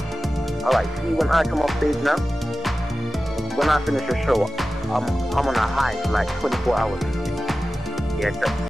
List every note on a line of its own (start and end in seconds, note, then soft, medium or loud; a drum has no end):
0.00 0.10 D3 loud
0.00 1.19 A4 medium
0.00 3.10 D5 medium
0.00 3.10 F5 medium
0.00 3.10 D6 medium
0.12 0.22 A3 medium
0.12 1.18 D4 medium
0.12 1.18 F4 medium
0.12 1.18 A4 medium
0.12 1.18 F5 loud
0.12 closed hi-hat soft
0.24 0.41 D2 medium
0.24 0.34 A3 loud
0.24 kick loud
0.24 closed hi-hat loud
0.36 0.47 F3 loud
0.36 closed hi-hat soft
0.48 0.57 A1 medium
0.48 0.58 D3 loud
0.48 closed hi-hat medium
0.60 0.71 A3 medium
0.60 closed hi-hat soft
0.72 0.81 D2 medium
0.72 0.83 A3 loud
0.72 kick loud
0.72 clap loud
0.72 closed hi-hat medium
0.84 0.96 F3 loud
0.84 closed hi-hat soft
0.96 1.14 A1 medium
0.96 1.07 D3 medium
0.96 closed hi-hat soft
1.08 1.20 A3 medium
1.20 1.29 A#1 medium
1.20 1.31 A#3 loud
1.20 1.54 D4 medium
1.20 1.54 F4 medium
1.20 1.54 A#4 medium
1.20 3.12 A#4 medium
1.20 1.54 F5 loud
1.20 kick loud
1.20 closed hi-hat medium
1.33 1.44 F3 loud
1.33 closed hi-hat soft
1.45 1.54 A#2 medium
1.45 1.55 D3 loud
1.45 kick medium
1.45 closed hi-hat medium
1.57 1.68 A#3 medium
1.57 1.87 D4 loud
1.57 1.87 F4 medium
1.57 1.87 A#4 medium
1.57 1.87 G5 loud
1.57 closed hi-hat soft
1.69 1.78 A#1 loud
1.69 1.79 A#3 loud
1.69 kick loud
1.69 clap loud
1.69 closed hi-hat medium
1.81 1.92 F3 loud
1.81 closed hi-hat soft
1.93 2.02 A#2 medium
1.93 2.04 D3 medium
1.93 closed hi-hat medium
2.05 2.16 A#3 medium
2.05 3.11 D4 loud
2.05 3.11 F4 medium
2.05 3.11 A#4 medium
2.05 3.11 F5 loud
2.05 closed hi-hat soft
2.17 2.35 A#1 medium
2.17 2.28 A#3 loud
2.17 kick loud
2.17 closed hi-hat loud
2.29 2.41 F3 loud
2.29 closed hi-hat soft
2.41 2.50 A#2 loud
2.41 2.52 D3 loud
2.41 closed hi-hat medium
2.54 2.65 A#3 medium
2.54 closed hi-hat soft
2.66 2.83 A#1 medium
2.66 2.76 A#3 loud
2.66 kick loud
2.66 clap loud
2.66 closed hi-hat medium
2.78 2.89 F3 loud
2.78 closed hi-hat soft
2.90 3.07 A#2 medium
2.90 3.00 D3 loud
2.90 closed hi-hat soft
3.02 3.13 A#3 medium
3.14 3.23 A1 medium
3.14 3.25 A3 loud
3.14 3.47 C#4 medium
3.14 3.47 E4 medium
3.14 6.97 A4 medium
3.14 3.47 A4 medium
3.14 5.06 C#5 medium
3.14 5.06 E5 medium
3.14 3.47 E5 loud
3.14 5.06 C#6 medium
3.14 kick loud
3.14 closed hi-hat medium
3.26 3.38 E3 loud
3.26 closed hi-hat soft
3.38 3.47 A2 medium
3.38 3.49 C#3 loud
3.38 closed hi-hat medium
3.50 3.61 A3 medium
3.50 3.80 C#4 medium
3.50 3.80 E4 medium
3.50 3.80 A4 medium
3.50 3.80 G5 loud
3.50 closed hi-hat soft
3.62 3.71 A1 loud
3.62 3.73 A3 loud
3.62 kick loud
3.62 clap loud
3.62 closed hi-hat medium
3.75 3.86 E3 loud
3.75 closed hi-hat soft
3.87 3.95 A2 medium
3.87 3.97 C#3 loud
3.87 closed hi-hat medium
3.99 4.10 A3 medium
3.99 5.05 C#4 loud
3.99 5.05 E4 medium
3.99 5.05 A4 medium
3.99 5.05 E5 loud
3.99 closed hi-hat soft
4.11 4.28 A1 medium
4.11 4.21 A3 loud
4.11 kick loud
4.11 closed hi-hat medium
4.23 4.34 E3 loud
4.23 closed hi-hat soft
4.35 4.44 A2 medium
4.35 4.46 C#3 loud
4.35 closed hi-hat medium
4.47 4.58 A3 medium
4.47 closed hi-hat soft
4.59 4.68 A1 loud
4.59 4.70 A3 loud
4.59 kick loud
4.59 clap loud
4.59 closed hi-hat medium
4.71 4.83 E3 loud
4.71 closed hi-hat soft
4.83 5.01 A2 medium
4.83 4.94 C#3 loud
4.83 closed hi-hat soft
4.95 5.06 A3 medium
5.08 5.16 F2 medium
5.08 5.18 A3 loud
5.08 5.41 C4 medium
5.08 5.41 F4 medium
5.08 5.41 A4 medium
5.08 6.99 C5 medium
5.08 5.41 F5 medium
5.08 8.68 F5 medium
5.08 6.99 C6 medium
5.08 kick loud
5.08 closed hi-hat medium
5.20 5.31 F3 loud
5.20 closed hi-hat soft
5.32 5.41 F1 medium
5.32 5.42 C3 loud
5.32 kick medium
5.32 closed hi-hat medium
5.44 5.55 A3 medium
5.44 5.74 C4 loud
5.44 5.74 F4 medium
5.44 5.74 A4 medium
5.44 5.74 G5 loud
5.44 closed hi-hat soft
5.56 5.65 F2 loud
5.56 5.67 A3 loud
5.56 kick loud
5.56 clap loud
5.56 closed hi-hat medium
5.68 5.80 F3 loud
5.68 closed hi-hat soft
5.80 5.89 F1 loud
5.80 5.91 C3 loud
5.80 closed hi-hat medium
5.92 6.03 A3 medium
5.92 6.75 C4 medium
5.92 6.75 F4 medium
5.92 6.75 A4 medium
5.92 6.75 F5 loud
5.92 closed hi-hat soft
6.04 6.22 F2 medium
6.04 6.15 A3 loud
6.04 kick loud
6.04 closed hi-hat medium
6.16 6.28 F3 loud
6.16 closed hi-hat soft
6.29 6.37 F1 loud
6.29 6.39 C3 loud
6.29 clap medium
6.29 closed hi-hat medium
6.41 6.52 A3 medium
6.41 closed hi-hat soft
6.53 6.62 F2 loud
6.53 6.63 A3 loud
6.53 kick loud
6.53 clap loud
6.53 closed hi-hat medium
6.65 6.76 F3 loud
6.65 closed hi-hat soft
6.77 6.95 F1 loud
6.77 6.88 C3 loud
6.77 6.98 C4 medium
6.77 6.98 F4 medium
6.77 6.98 A4 medium
6.77 6.98 G5 loud
6.77 closed hi-hat soft
6.89 7.00 A3 medium
7.01 7.10 D2 medium
7.01 7.12 A3 loud
7.01 7.35 D4 medium
7.01 7.35 F4 medium
7.01 8.68 A4 medium
7.01 7.35 A4 medium
7.01 8.68 D5 medium
7.01 7.35 F5 loud
7.01 8.68 D6 medium
7.01 kick loud
7.01 closed hi-hat medium
7.13 7.25 F3 loud
7.13 closed hi-hat soft
7.25 7.34 A1 medium
7.25 7.36 D3 loud
7.25 closed hi-hat medium
7.37 7.48 A3 medium
7.37 7.67 D4 loud
7.37 7.67 F4 medium
7.37 7.67 A4 medium
7.37 7.67 G5 loud
7.37 closed hi-hat soft
7.49 7.58 D2 medium
7.49 7.60 A3 loud
7.49 kick loud
7.49 clap loud
7.49 closed hi-hat medium
7.62 7.73 F3 loud
7.62 closed hi-hat soft
7.74 7.83 A1 loud
7.74 7.84 D3 loud
7.74 closed hi-hat medium
7.86 7.97 A3 medium
7.86 8.68 D4 medium
7.86 8.68 F4 medium
7.86 8.68 A4 medium
7.86 8.68 F5 loud
7.86 closed hi-hat soft
7.98 8.15 D2 medium
7.98 8.08 A3 loud
7.98 kick loud
7.98 closed hi-hat medium
8.10 8.22 F3 loud
8.10 closed hi-hat soft
8.22 8.31 A1 medium
8.22 8.33 D3 loud
8.22 closed hi-hat medium
8.34 8.45 A3 medium
8.34 closed hi-hat soft
8.46 8.55 D2 loud
8.46 8.57 A3 loud
8.46 kick loud
8.46 clap loud
8.46 closed hi-hat medium
8.58 8.68 F3 loud
8.58 closed hi-hat soft